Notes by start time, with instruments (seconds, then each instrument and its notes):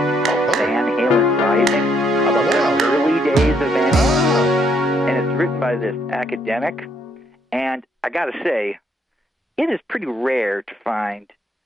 Already playing: supersaw synth D4 F#4 B4
0.25 finger snap
0.53 finger snap
1.10 synth keys C#3 G#3 F4, supersaw synth C#4 F4 G#4
1.38 synth keys C#3 G#3 F4
1.67 finger snap
2.52 finger snap
2.80 finger snap
3.34 synth keys C#3 A#3, supersaw synth C#4 F#4 A#4, kick, snare
3.39 synth keys F#4
3.91 synth keys C#3 A#3 F#4, kick, crash